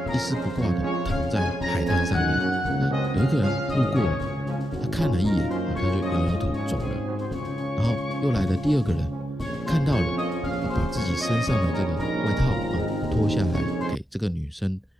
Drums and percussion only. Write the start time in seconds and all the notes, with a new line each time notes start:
0.06 concert bass drum, snare
0.57 concert bass drum, snare
1.09 concert bass drum, snare, crash
1.22 snare
1.35 snare
1.61 concert bass drum, snare
1.74 snare
1.86 snare
2.13 concert bass drum, snare
2.39 snare
2.52 snare
2.65 concert bass drum, snare
3.03 snare
3.17 concert bass drum, snare
3.30 snare
3.42 snare
3.69 concert bass drum, snare
3.82 snare
3.95 snare
4.21 concert bass drum, snare
4.46 snare
4.60 snare
4.72 concert bass drum, snare
5.11 snare
5.24 concert bass drum, snare, crash
5.37 snare
5.50 snare
5.75 concert bass drum, snare
5.88 snare
6.01 snare
6.27 concert bass drum, snare
6.53 snare
6.66 snare
6.79 concert bass drum, snare
7.18 snare
7.31 concert bass drum, snare
7.44 snare
7.57 snare
7.83 concert bass drum, snare
7.97 snare
8.10 snare
8.36 concert bass drum, snare
8.87 concert bass drum, snare
9.40 concert bass drum, snare, crash
9.53 snare
9.66 snare
9.91 concert bass drum, snare
10.18 snare
10.31 snare
10.43 concert bass drum, snare
10.95 concert bass drum, snare
11.47 concert bass drum, snare
11.60 snare
11.73 snare
11.99 concert bass drum, snare
12.25 snare
12.38 snare
12.50 concert bass drum, snare
13.02 concert bass drum, snare
13.54 concert bass drum, snare, crash
13.67 snare
13.80 snare